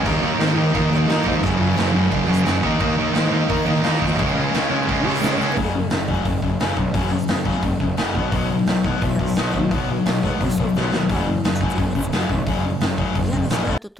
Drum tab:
CC |x-x-x-x-|x-x-x-x-|x-x-x-x-|x-x-x-x-|
HH |--------|--------|--------|--------|
SD |--o---o-|--o---o-|--o---o-|--o---oo|
BD |o---o--o|o---o--o|o---o--o|o---o---|

CC |--------|--------|--------|--------|
HH |o-o-o-o-|o-o-o-o-|o-o-o-o-|o-o-o---|
SD |--o---o-|--o---o-|--o---o-|--o---oo|
BD |o--ooo-o|o--ooo-o|o--ooo-o|o--ooo--|

CC |--------|--------|
HH |o-o-o-o-|o-o-o-o-|
SD |--o---o-|--o---o-|
BD |o--ooo-o|o--ooo-o|